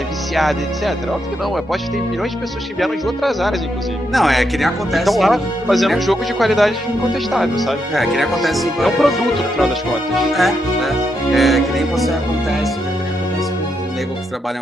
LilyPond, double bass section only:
\new Staff \with { instrumentName = "Double bass section" } { \clef bass \time 3/4 \key fis \major \tempo 4 = 114 cis,2~ cis,8 r8 | ais,,4. cis,8 dis,8 cis,8 | ces,4. ais,,16 ces,8. f,,8 | ais,,4 ais,,4 ais,,4 |
fis,,4 fis,,4 fis,,4 | eis,,8 eis,,8 eis,,8 eis,,8 fis,,8 fis,,8 | b,,8 b,,8 b,,8 b,,8 b,,8 b,,8 | cis,4 dis,4 cis,4 |
fis,2~ fis,8 r8 | }